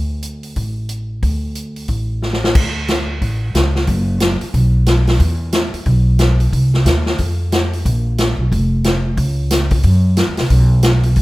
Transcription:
0.00 0.53 D2 medium
0.23 closed hi-hat medium
0.43 open hi-hat soft
0.56 1.19 A1 medium
0.56 kick soft
0.56 open hi-hat soft
0.89 closed hi-hat soft
1.23 1.86 D2 medium
1.23 kick soft
1.23 open hi-hat soft
1.55 closed hi-hat soft
1.76 open hi-hat soft
1.88 2.52 A1 medium
1.88 kick soft
1.88 open hi-hat soft
2.22 snare soft
2.33 snare medium
2.44 snare medium
2.55 3.18 D2 medium
2.55 kick medium
2.55 crash medium
2.88 snare medium
2.88 closed hi-hat medium
3.22 3.52 A1 medium
3.22 kick soft
3.22 open hi-hat soft
3.54 3.85 C#2 medium
3.54 snare medium
3.54 closed hi-hat medium
3.75 snare soft
3.87 4.38 F#1 medium
3.87 kick soft
3.87 open hi-hat soft
4.20 snare medium
4.20 closed hi-hat medium
4.41 muted upright bass stroke soft
4.41 open hi-hat soft
4.54 5.17 B1 medium
4.54 kick soft
4.54 open hi-hat soft
4.86 snare medium
4.86 closed hi-hat medium
5.07 snare medium
5.07 open hi-hat soft
5.20 5.70 E2 loud
5.20 kick soft
5.20 open hi-hat soft
5.52 snare medium
5.52 closed hi-hat medium
5.73 muted upright bass stroke soft
5.73 open hi-hat soft
5.86 6.49 B1 medium
5.86 kick soft
5.86 open hi-hat soft
6.19 snare medium
6.19 closed hi-hat medium
6.40 open hi-hat soft
6.53 6.84 C2 medium
6.53 kick soft
6.53 open hi-hat medium
6.74 snare soft
6.85 7.16 D#2 medium
6.85 snare medium
6.85 closed hi-hat medium
7.06 snare medium
7.18 7.82 F2 medium
7.18 kick soft
7.18 open hi-hat soft
7.52 snare medium
7.52 closed hi-hat medium
7.73 open hi-hat soft
7.86 8.35 A#1 medium
7.86 kick soft
7.86 open hi-hat medium
8.18 snare medium
8.18 closed hi-hat medium
8.38 8.50 B1 medium
8.52 9.15 F1 medium
8.52 kick soft
8.52 open hi-hat soft
8.84 snare medium
8.84 closed hi-hat medium
9.17 9.80 C#2 loud
9.17 kick soft
9.17 open hi-hat soft
9.51 snare medium
9.51 closed hi-hat medium
9.71 kick medium
9.71 open hi-hat soft
9.83 10.25 F#2 medium
9.83 kick soft
9.83 open hi-hat medium
10.17 snare medium
10.17 closed hi-hat medium
10.28 10.38 E2 medium
10.37 10.49 C2 medium
10.37 snare medium
10.37 open hi-hat soft
10.50 11.13 B1 medium
10.50 kick soft
10.50 open hi-hat medium
10.83 snare medium
10.83 closed hi-hat medium
11.03 open hi-hat soft
11.16 11.21 F#1 medium
11.16 kick soft
11.16 open hi-hat soft

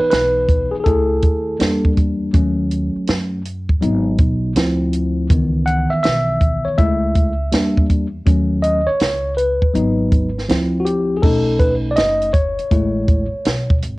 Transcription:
0.00 0.82 E3 medium
0.00 0.82 B3 soft
0.00 0.82 D#4 medium
0.10 0.70 B1 medium
0.10 0.74 B4 loud
0.10 snare loud
0.10 closed hi-hat medium
0.49 kick loud
0.49 closed hi-hat medium
0.71 0.75 G#4 medium
0.71 muted upright bass stroke soft
0.80 0.84 G#4 medium
0.80 1.92 A4 medium
0.85 1.21 C#2 loud
0.85 1.56 A3 medium
0.85 1.56 E4 medium
0.85 1.56 G#4 medium
0.85 kick medium
0.85 closed hi-hat medium
1.22 1.58 D#2 medium
1.22 kick medium
1.22 closed hi-hat medium
1.59 2.31 E2 medium
1.59 2.30 G3 medium
1.59 2.30 A#3 soft
1.59 2.31 D4 medium
1.59 snare loud
1.59 closed hi-hat loud
1.85 kick medium
1.97 kick loud
1.97 closed hi-hat medium
2.33 2.93 D#2 loud
2.33 3.41 F#3 medium
2.33 3.41 A3 soft
2.33 3.41 C#4 medium
2.33 kick loud
2.33 closed hi-hat medium
2.71 closed hi-hat medium
2.96 muted upright bass stroke soft
3.07 3.79 F#2 medium
3.07 snare loud
3.07 closed hi-hat medium
3.45 closed hi-hat medium
3.69 kick medium
3.81 4.17 G#1 loud
3.81 4.52 F#3 medium
3.81 4.52 B3 medium
3.81 4.53 D#4 medium
3.81 closed hi-hat medium
4.18 4.54 B1 medium
4.18 kick loud
4.18 closed hi-hat medium
4.56 5.27 D2 loud
4.56 5.26 F3 medium
4.56 5.27 C4 medium
4.56 5.27 E4 medium
4.56 snare loud
4.56 closed hi-hat loud
4.93 closed hi-hat medium
5.29 5.89 C#2 loud
5.29 6.75 D#3 medium
5.29 6.74 E3 medium
5.29 6.74 B3 soft
5.29 kick loud
5.29 closed hi-hat loud
5.66 5.92 F#5 loud
5.66 closed hi-hat medium
5.90 6.02 E5 medium
5.90 muted upright bass stroke soft
6.03 6.63 B1 medium
6.03 6.67 E5 loud
6.03 snare loud
6.03 closed hi-hat medium
6.41 kick loud
6.41 closed hi-hat medium
6.65 6.78 C#5 medium
6.65 muted upright bass stroke soft
6.78 7.49 C#2 loud
6.78 7.32 G#3 medium
6.78 7.32 A3 medium
6.78 7.32 E4 medium
6.78 7.85 E5 medium
6.78 kick medium
6.78 closed hi-hat medium
7.15 kick medium
7.15 closed hi-hat medium
7.52 8.23 E2 medium
7.52 8.06 G3 medium
7.52 8.06 A#3 medium
7.52 8.07 D4 medium
7.52 snare loud
7.52 closed hi-hat loud
7.77 kick loud
7.90 kick medium
7.90 closed hi-hat medium
8.26 8.85 D#2 medium
8.26 8.80 F#3 medium
8.26 8.80 A3 soft
8.26 8.81 C#4 medium
8.26 kick loud
8.26 closed hi-hat loud
8.63 8.88 D#5 medium
8.63 closed hi-hat medium
8.87 9.34 C#5 loud
8.87 muted upright bass stroke soft
9.00 9.59 C#2 medium
9.00 snare loud
9.00 closed hi-hat medium
9.37 10.44 B4 medium
9.37 closed hi-hat medium
9.62 muted upright bass stroke soft
9.62 kick medium
9.74 10.45 G#1 loud
9.74 10.28 F#3 medium
9.74 10.28 B3 soft
9.74 10.29 D#4 medium
9.74 closed hi-hat medium
10.12 kick medium
10.12 closed hi-hat medium
10.38 snare soft
10.48 11.20 D2 medium
10.48 11.19 F3 medium
10.48 11.19 C4 medium
10.48 11.19 E4 medium
10.48 snare loud
10.48 closed hi-hat loud
10.80 10.85 F#4 medium
10.85 11.15 G4 medium
10.85 closed hi-hat medium
11.17 11.22 G#4 medium
11.22 11.93 B1 medium
11.22 12.30 A3 medium
11.22 12.30 C#4 medium
11.22 12.31 D#4 medium
11.22 11.61 A4 medium
11.22 kick loud
11.22 crash medium
11.59 11.74 B4 medium
11.59 kick medium
11.59 closed hi-hat medium
11.91 11.96 D5 medium
11.96 12.56 F#1 medium
11.96 12.31 D#5 loud
11.96 snare loud
11.96 closed hi-hat medium
12.22 closed hi-hat soft
12.33 13.78 C#5 medium
12.33 kick loud
12.33 closed hi-hat medium
12.58 muted upright bass stroke soft
12.58 closed hi-hat soft
12.71 13.29 A1 loud
12.71 13.25 G#3 medium
12.71 13.25 A3 medium
12.71 13.25 E4 medium
12.71 kick medium
12.71 closed hi-hat medium
13.08 kick loud
13.08 closed hi-hat medium
13.33 muted upright bass stroke soft
13.45 13.80 B1 medium
13.45 snare loud
13.45 closed hi-hat loud
13.70 kick loud
13.82 13.98 G#1 medium
13.82 closed hi-hat medium

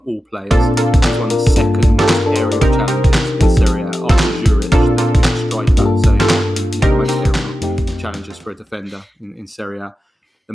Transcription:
0.51 1.54 A#2 medium
0.51 0.71 A#3 medium
0.51 1.54 C4 medium
0.51 0.72 D4 medium
0.51 1.03 D4 medium
0.51 0.72 F4 medium
0.51 1.03 F4 medium
0.51 0.72 A4 loud
0.51 1.04 A4 medium
0.51 kick medium
0.51 closed hi-hat medium
0.77 0.98 A#3 medium
0.77 0.98 D4 medium
0.77 0.98 F4 medium
0.77 0.98 A4 medium
0.77 closed hi-hat medium
0.94 kick medium
0.94 closed hi-hat soft
1.03 1.29 A4 medium
1.03 1.29 D5 medium
1.03 snare medium
1.03 clap medium
1.03 closed hi-hat medium
1.30 1.46 F4 medium
1.30 1.46 A#4 medium
1.30 closed hi-hat medium
1.47 1.56 D4 medium
1.47 1.57 A4 medium
1.47 kick medium
1.47 closed hi-hat soft
1.56 2.59 G2 medium
1.56 2.59 A#3 medium
1.56 1.82 D4 medium
1.56 1.83 F4 medium
1.56 1.82 A4 medium
1.56 closed hi-hat medium
1.83 1.99 D4 soft
1.83 1.99 A4 medium
1.83 kick medium
1.83 closed hi-hat medium
1.98 2.16 A#3 medium
1.98 2.09 D4 soft
1.98 2.16 F4 medium
1.98 2.16 G4 medium
1.98 2.09 G4 medium
1.98 2.16 A4 medium
1.98 snare medium
1.98 closed hi-hat soft
2.09 2.25 F4 medium
2.09 2.25 A#4 medium
2.09 snare loud
2.09 clap medium
2.09 closed hi-hat medium
2.26 2.35 D4 medium
2.26 2.35 A4 medium
2.36 2.51 G4 medium
2.36 2.51 C5 medium
2.36 closed hi-hat medium
2.52 2.77 A4 medium
2.52 2.77 D5 medium
2.52 closed hi-hat medium
2.61 3.41 C3 medium
2.61 2.82 C4 medium
2.61 3.41 D4 medium
2.61 2.82 D#4 medium
2.61 3.40 D#4 medium
2.61 2.82 G4 medium
2.61 3.40 G4 medium
2.61 2.82 A#4 loud
2.61 3.41 A#4 medium
2.61 kick loud
2.61 closed hi-hat medium
2.88 3.08 C4 medium
2.88 3.08 D#4 medium
2.88 3.08 G4 medium
2.88 3.09 A#4 medium
2.88 closed hi-hat medium
3.04 kick medium
3.04 closed hi-hat soft
3.14 snare loud
3.14 clap medium
3.14 closed hi-hat medium
3.40 4.69 F3 medium
3.40 4.69 C4 medium
3.40 4.70 D#4 medium
3.40 4.70 G4 medium
3.40 4.70 A4 medium
3.40 kick medium
3.40 closed hi-hat medium
3.57 kick medium
3.57 closed hi-hat soft
3.66 closed hi-hat medium
3.93 closed hi-hat medium
4.09 4.27 C4 medium
4.09 4.27 D#4 medium
4.09 4.27 F4 medium
4.09 4.27 A4 medium
4.09 kick medium
4.09 snare medium
4.09 closed hi-hat soft
4.19 snare loud
4.19 clap medium
4.19 closed hi-hat medium
4.46 kick medium
4.46 closed hi-hat medium
4.62 closed hi-hat medium
4.71 5.75 A#2 medium
4.71 4.93 A#3 medium
4.71 5.75 C4 medium
4.71 4.93 D4 medium
4.71 5.75 D4 medium
4.71 4.93 F4 medium
4.71 5.76 F4 medium
4.71 4.93 A4 loud
4.71 5.76 A4 medium
4.71 kick loud
4.71 closed hi-hat medium
4.98 5.19 A#3 medium
4.98 5.19 D4 medium
4.98 5.19 F4 medium
4.98 5.19 A4 medium
4.98 closed hi-hat medium
5.15 kick medium
5.15 closed hi-hat medium
5.24 snare loud
5.24 clap medium
5.24 closed hi-hat medium
5.51 closed hi-hat medium
5.67 kick medium
5.67 closed hi-hat soft
5.77 6.80 G2 medium
5.77 6.80 A#3 medium
5.77 6.81 D4 medium
5.77 6.81 F4 medium
5.77 5.86 G4 medium
5.77 closed hi-hat medium
5.86 6.85 A4 medium
6.04 kick medium
6.04 closed hi-hat medium
6.19 6.37 A#3 medium
6.19 6.37 F4 medium
6.19 6.37 G4 medium
6.19 6.37 A4 medium
6.19 snare medium
6.19 closed hi-hat soft
6.30 snare loud
6.30 clap medium
6.30 closed hi-hat medium
6.56 closed hi-hat medium
6.73 closed hi-hat medium
6.82 7.62 C3 medium
6.82 7.62 A#3 medium
6.82 7.03 C4 medium
6.82 7.62 D4 medium
6.82 7.03 D#4 medium
6.82 7.62 D#4 medium
6.82 7.03 G4 medium
6.82 7.62 G4 medium
6.82 7.03 A#4 loud
6.82 kick medium
6.82 closed hi-hat medium
7.08 7.29 C4 medium
7.08 7.29 D#4 medium
7.08 7.29 G4 medium
7.08 7.29 A#4 medium
7.08 closed hi-hat medium
7.25 kick medium
7.25 closed hi-hat soft
7.35 snare loud
7.35 clap medium
7.35 closed hi-hat medium
7.61 8.90 F2 medium
7.61 8.90 A3 medium
7.61 8.91 C4 medium
7.61 8.91 D#4 medium
7.61 8.91 G4 medium
7.61 closed hi-hat medium
7.78 kick medium
7.78 closed hi-hat soft
7.87 snare soft
7.87 closed hi-hat medium
8.14 snare medium
8.14 closed hi-hat medium
8.30 8.47 C4 medium
8.30 8.47 D#4 medium
8.30 8.47 F4 medium
8.30 8.48 A4 medium
8.30 snare medium
8.30 closed hi-hat soft
8.40 snare medium
8.40 closed hi-hat medium
8.67 snare medium
8.67 closed hi-hat medium
8.83 snare medium
8.83 closed hi-hat medium

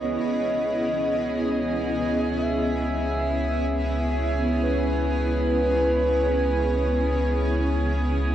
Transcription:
0.00 0.18 C#2 medium
0.00 0.25 B3 medium
0.00 8.35 B3 medium
0.00 8.35 C#4 medium
0.00 8.35 E4 medium
0.00 8.35 G#4 medium
0.00 8.35 C#5 medium
0.00 2.44 D#5 loud
0.00 0.26 B6 medium
0.23 8.35 C#2 medium
0.23 8.35 G#4 medium
0.23 8.35 G#5 medium
2.42 4.60 E5 loud
4.63 7.85 B4 loud

